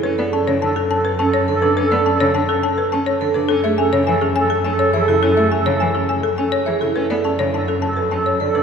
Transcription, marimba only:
X:1
M:3/4
L:1/16
Q:1/4=104
K:F#m
V:1 name="Marimba"
B d a c a A a B a c z B | B d a c a A a B a c z B | A e g c g G g A g c e A | A e g c g G g A g c e A |
B d a c a A a B a c d B |]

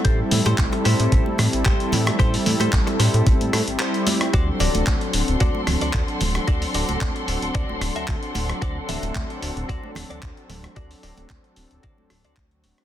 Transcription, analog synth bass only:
X:1
M:4/4
L:1/16
Q:"Swing 16ths" 1/4=112
K:Dmix
V:1 name="Analog synth bass" clef=bass
A,,, z A,, A,, A,,, z A,, A,, A,,, z A,, A,,, A,,, z A,, z | A,,, z A,, A,, A,,, z A,, A,, A,,, A,, A,, A,,, z4 | D,, z D,,, D,,, D,, z D,,, D,,, D,, z D,,, D,, D,, z D,,, z | D,, z D,,, D,,, D,, z D,,, D,,, D,, D,,, D,,, D,, D,, z D,,, z |
D,, z D,,, D,,, D,, z D,,, D,,, D,, z D,,, D,, D,, z D,,, z | D,, z D,,, D,,, D,, z D,,, D,,, D,, D,,, D,,, D,, D,,2 D,,, z |]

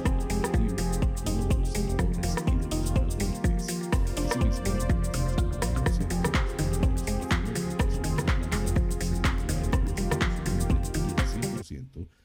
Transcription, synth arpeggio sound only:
X:1
M:4/4
L:1/16
Q:"Swing 16ths" 1/4=124
K:Fdor
V:1 name="Synth arpeggio sound" clef=bass
C z A, z F, z F, z C z E z C z A, z | F, z F, z C z E z C z G, z F, z F, z | C z D z C z G, z F, z C, z F z F, C, | F, z F, z C z E, z C z A, z F, z F, z |
C z E, z C z A, z F, z F, z C z E, z | C z G, z F, z F, z C z E, z C z G, z |]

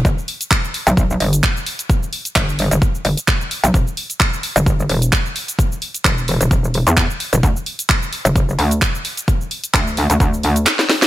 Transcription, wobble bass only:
X:1
M:4/4
L:1/16
Q:"Swing 16ths" 1/4=130
K:G
V:1 name="Wobble bass" clef=bass
G,,, z6 B,,,3 G,,,2 z4 | z4 G,,,3 G,,, z2 G,,, z4 B,,, | E,,, z6 G,,,3 E,,,2 z4 | z4 E,,,3 E,,, E,,,3 E,,2 z2 E,,, |
D,, z6 F,,,3 D,,2 z4 | z4 D,,3 D,, D,,4 z4 |]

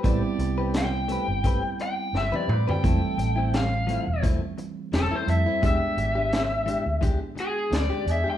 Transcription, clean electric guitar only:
X:1
M:4/4
L:1/16
Q:"Swing 16ths" 1/4=86
K:Am
V:1 name="Clean electric guitar"
[A,CGB] z2 [CGB] z2 [A,CGB] z [A,CGB] z4 [CGB] z [CGB] | [F,A,CE] z2 [A,CE] z2 [F,A,CE] z [F,A,CE] z4 [A,CE] z [A,CE] | [E,^G,D=G] z2 [^G,D=G] z2 [E,^G,D=G] z [E,^G,D=G] z4 [^G,D=G] z [^G,D=G] |]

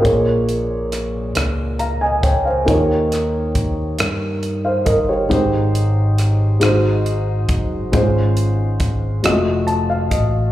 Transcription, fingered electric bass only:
X:1
M:6/8
L:1/8
Q:3/8=46
K:Ab
V:1 name="Fingered electric bass" clef=bass
B,,,3 D,,2 D,, | E,,3 G,,2 G,,, | A,,,3 A,,,2 _G,,, | A,,,3 F,,,2 =A,,, |]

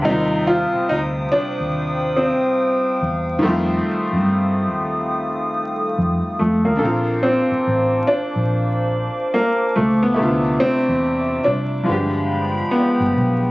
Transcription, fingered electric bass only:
X:1
M:4/4
L:1/16
Q:"Swing 16ths" 1/4=71
K:Fmix
V:1 name="Fingered electric bass" clef=bass
E,,3 z D,,2 z E,,4 z3 =E,,2 | F,,2 z G,,3 E,,4- E,, z F,, z F,, E,, | B,,,3 z A,,,2 z B,,,4 z3 _D,,2 | D,,2 z =E,,3 C,,2 G,,,4 z G,,, =B,,,2 |]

